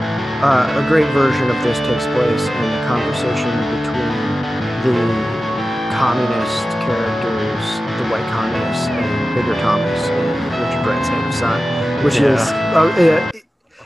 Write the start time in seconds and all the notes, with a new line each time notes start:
0.01 A2 E3
0.18 A2 F#3
0.51 A2 F#3
0.67 D3 A3 B4 C#5 E5
1.00 D3 A3 E4 A4 C5
1.16 D3 B3
1.49 D3 B3
1.65 D3 A3 D5
1.97 D3 A3 A4
2.14 D3 B3 A4
2.45 D3 B3 C5
2.62 D3 A3 D5
2.95 D3 A3 G4 C5 D#5
3.12 D3 B3 E5
3.44 D3 B3
3.61 D3 A3
3.94 D3 A3
4.10 D3 B3
4.43 D3 B3
4.61 A2 E3
4.93 A2 E3 A4 C#5
5.09 A2 F#3
5.41 A2 F#3
5.58 A2 E3 G5
5.91 A2 E3 G5
6.07 A2 F#3 D#5
6.40 A2 F#3 C#5
6.57 A2 E3
6.89 A2 E3
7.05 A2 F#3
7.38 A2 F#3
7.55 A2 E3
7.87 A2 E3
8.04 A2 F#3
8.36 A2 F#3
8.52 E2 B2 B4 C#5 E5
8.85 E2 B2 C5
9.03 E2 C#3
9.36 E2 C#3
9.53 E2 B2 D5
9.85 E2 B2 B4
10.02 E2 C#3 B4
10.33 E2 C#3
10.50 E2 B2 E5
10.83 E2 B2 C5
10.99 E2 C#3
11.33 E2 C#3
11.49 E2 B2 D5
11.81 E2 B2 B4
11.97 E2 C#3 B4
12.29 E2 C#3
12.46 A2 E3 E5
12.78 A2 E3 C5
12.96 A2 F#3
13.27 A2 F#3